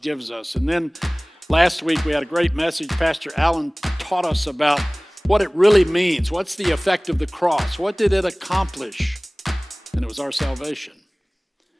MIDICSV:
0, 0, Header, 1, 2, 480
1, 0, Start_track
1, 0, Tempo, 468750
1, 578, Time_signature, 4, 2, 24, 8
1, 10969, End_track
2, 0, Start_track
2, 0, Title_t, "Drums"
2, 576, Note_on_c, 9, 36, 106
2, 678, Note_off_c, 9, 36, 0
2, 736, Note_on_c, 9, 42, 31
2, 839, Note_off_c, 9, 42, 0
2, 975, Note_on_c, 9, 42, 56
2, 1056, Note_on_c, 9, 36, 105
2, 1057, Note_on_c, 9, 39, 108
2, 1078, Note_off_c, 9, 42, 0
2, 1159, Note_off_c, 9, 36, 0
2, 1160, Note_off_c, 9, 39, 0
2, 1216, Note_on_c, 9, 42, 46
2, 1319, Note_off_c, 9, 42, 0
2, 1456, Note_on_c, 9, 42, 57
2, 1537, Note_on_c, 9, 36, 108
2, 1559, Note_off_c, 9, 42, 0
2, 1639, Note_off_c, 9, 36, 0
2, 1696, Note_on_c, 9, 42, 45
2, 1798, Note_off_c, 9, 42, 0
2, 1936, Note_on_c, 9, 42, 60
2, 2017, Note_on_c, 9, 36, 108
2, 2017, Note_on_c, 9, 39, 106
2, 2038, Note_off_c, 9, 42, 0
2, 2119, Note_off_c, 9, 36, 0
2, 2119, Note_off_c, 9, 39, 0
2, 2176, Note_on_c, 9, 42, 31
2, 2278, Note_off_c, 9, 42, 0
2, 2416, Note_on_c, 9, 42, 61
2, 2497, Note_on_c, 9, 36, 112
2, 2519, Note_off_c, 9, 42, 0
2, 2600, Note_off_c, 9, 36, 0
2, 2657, Note_on_c, 9, 42, 29
2, 2760, Note_off_c, 9, 42, 0
2, 2898, Note_on_c, 9, 42, 55
2, 2977, Note_on_c, 9, 36, 103
2, 2978, Note_on_c, 9, 39, 111
2, 3000, Note_off_c, 9, 42, 0
2, 3080, Note_off_c, 9, 36, 0
2, 3080, Note_off_c, 9, 39, 0
2, 3136, Note_on_c, 9, 42, 45
2, 3239, Note_off_c, 9, 42, 0
2, 3376, Note_on_c, 9, 42, 54
2, 3457, Note_on_c, 9, 36, 110
2, 3479, Note_off_c, 9, 42, 0
2, 3560, Note_off_c, 9, 36, 0
2, 3617, Note_on_c, 9, 42, 45
2, 3719, Note_off_c, 9, 42, 0
2, 3857, Note_on_c, 9, 42, 59
2, 3937, Note_on_c, 9, 36, 113
2, 3938, Note_on_c, 9, 39, 112
2, 3959, Note_off_c, 9, 42, 0
2, 4040, Note_off_c, 9, 36, 0
2, 4040, Note_off_c, 9, 39, 0
2, 4097, Note_on_c, 9, 42, 31
2, 4200, Note_off_c, 9, 42, 0
2, 4337, Note_on_c, 9, 42, 59
2, 4417, Note_on_c, 9, 36, 115
2, 4439, Note_off_c, 9, 42, 0
2, 4519, Note_off_c, 9, 36, 0
2, 4578, Note_on_c, 9, 42, 30
2, 4680, Note_off_c, 9, 42, 0
2, 4817, Note_on_c, 9, 42, 56
2, 4897, Note_on_c, 9, 36, 115
2, 4898, Note_on_c, 9, 39, 116
2, 4920, Note_off_c, 9, 42, 0
2, 4999, Note_off_c, 9, 36, 0
2, 5000, Note_off_c, 9, 39, 0
2, 5058, Note_on_c, 9, 42, 46
2, 5160, Note_off_c, 9, 42, 0
2, 5297, Note_on_c, 9, 42, 57
2, 5376, Note_on_c, 9, 36, 112
2, 5399, Note_off_c, 9, 42, 0
2, 5479, Note_off_c, 9, 36, 0
2, 5536, Note_on_c, 9, 42, 45
2, 5638, Note_off_c, 9, 42, 0
2, 5776, Note_on_c, 9, 42, 57
2, 5856, Note_on_c, 9, 36, 110
2, 5856, Note_on_c, 9, 39, 112
2, 5878, Note_off_c, 9, 42, 0
2, 5958, Note_off_c, 9, 36, 0
2, 5958, Note_off_c, 9, 39, 0
2, 6015, Note_on_c, 9, 42, 30
2, 6117, Note_off_c, 9, 42, 0
2, 6255, Note_on_c, 9, 42, 56
2, 6336, Note_on_c, 9, 36, 109
2, 6358, Note_off_c, 9, 42, 0
2, 6439, Note_off_c, 9, 36, 0
2, 6494, Note_on_c, 9, 42, 31
2, 6597, Note_off_c, 9, 42, 0
2, 6736, Note_on_c, 9, 42, 54
2, 6816, Note_on_c, 9, 36, 107
2, 6817, Note_on_c, 9, 39, 113
2, 6838, Note_off_c, 9, 42, 0
2, 6919, Note_off_c, 9, 36, 0
2, 6920, Note_off_c, 9, 39, 0
2, 6976, Note_on_c, 9, 42, 44
2, 7079, Note_off_c, 9, 42, 0
2, 7217, Note_on_c, 9, 42, 55
2, 7296, Note_on_c, 9, 36, 111
2, 7319, Note_off_c, 9, 42, 0
2, 7399, Note_off_c, 9, 36, 0
2, 7457, Note_on_c, 9, 42, 46
2, 7559, Note_off_c, 9, 42, 0
2, 7696, Note_on_c, 9, 42, 56
2, 7776, Note_on_c, 9, 36, 110
2, 7778, Note_on_c, 9, 39, 109
2, 7799, Note_off_c, 9, 42, 0
2, 7879, Note_off_c, 9, 36, 0
2, 7881, Note_off_c, 9, 39, 0
2, 7937, Note_on_c, 9, 42, 30
2, 8040, Note_off_c, 9, 42, 0
2, 8177, Note_on_c, 9, 42, 62
2, 8257, Note_on_c, 9, 36, 111
2, 8279, Note_off_c, 9, 42, 0
2, 8359, Note_off_c, 9, 36, 0
2, 8416, Note_on_c, 9, 42, 32
2, 8498, Note_on_c, 9, 46, 91
2, 8518, Note_off_c, 9, 42, 0
2, 8600, Note_off_c, 9, 46, 0
2, 8656, Note_on_c, 9, 42, 60
2, 8737, Note_on_c, 9, 36, 109
2, 8737, Note_on_c, 9, 39, 109
2, 8759, Note_off_c, 9, 42, 0
2, 8839, Note_off_c, 9, 36, 0
2, 8839, Note_off_c, 9, 39, 0
2, 8895, Note_on_c, 9, 42, 47
2, 8977, Note_on_c, 9, 46, 95
2, 8998, Note_off_c, 9, 42, 0
2, 9080, Note_off_c, 9, 46, 0
2, 9135, Note_on_c, 9, 42, 59
2, 9217, Note_on_c, 9, 36, 103
2, 9238, Note_off_c, 9, 42, 0
2, 9319, Note_off_c, 9, 36, 0
2, 9376, Note_on_c, 9, 42, 47
2, 9457, Note_on_c, 9, 46, 90
2, 9478, Note_off_c, 9, 42, 0
2, 9559, Note_off_c, 9, 46, 0
2, 9616, Note_on_c, 9, 42, 63
2, 9696, Note_on_c, 9, 36, 106
2, 9698, Note_on_c, 9, 39, 109
2, 9718, Note_off_c, 9, 42, 0
2, 9799, Note_off_c, 9, 36, 0
2, 9800, Note_off_c, 9, 39, 0
2, 9856, Note_on_c, 9, 42, 31
2, 9938, Note_on_c, 9, 46, 98
2, 9959, Note_off_c, 9, 42, 0
2, 10041, Note_off_c, 9, 46, 0
2, 10097, Note_on_c, 9, 42, 61
2, 10176, Note_on_c, 9, 36, 108
2, 10200, Note_off_c, 9, 42, 0
2, 10279, Note_off_c, 9, 36, 0
2, 10338, Note_on_c, 9, 42, 34
2, 10419, Note_on_c, 9, 46, 93
2, 10440, Note_off_c, 9, 42, 0
2, 10522, Note_off_c, 9, 46, 0
2, 10577, Note_on_c, 9, 42, 64
2, 10656, Note_on_c, 9, 36, 102
2, 10658, Note_on_c, 9, 39, 107
2, 10679, Note_off_c, 9, 42, 0
2, 10759, Note_off_c, 9, 36, 0
2, 10760, Note_off_c, 9, 39, 0
2, 10816, Note_on_c, 9, 42, 51
2, 10898, Note_on_c, 9, 46, 96
2, 10919, Note_off_c, 9, 42, 0
2, 10969, Note_off_c, 9, 46, 0
2, 10969, End_track
0, 0, End_of_file